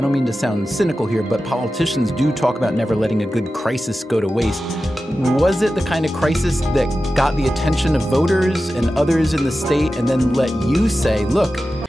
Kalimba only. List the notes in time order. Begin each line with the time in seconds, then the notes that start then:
0.01 C5
0.43 A#4
0.56 G4
0.84 F4
1.12 D#4
1.26 C5
1.39 A#4
1.81 G4
1.94 F4
2.08 D#4
2.22 D#5
2.63 C5
2.77 A#4
3.04 G4
3.32 D#4
3.46 D#5
3.59 D#5
4.01 D#4
4.14 G4
4.29 G5
4.42 D#5
4.84 C5
4.97 G#4
5.25 F4
5.52 D#4
5.66 D#5
5.80 C5
6.22 G#4
6.35 F4
6.49 D#4
6.62 D#5
7.04 C5
7.18 G#4
7.45 F4
7.73 D#4
7.87 D#5
8.00 C5
8.42 G#4
8.55 F4
8.69 D#4
8.83 C5
9.24 A#4
9.38 G4
9.65 F4
9.92 D#4
10.07 C5
10.20 A#4
10.62 G4
10.75 F4
10.89 D#4
11.02 D#5
11.44 C5
11.57 A#4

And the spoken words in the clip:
don't mean to sound cynical here, but politicians do talk about never letting a good crisis go to waste. Was it the kind of crisis that got the attention of voters and others in the state and then let you say, look,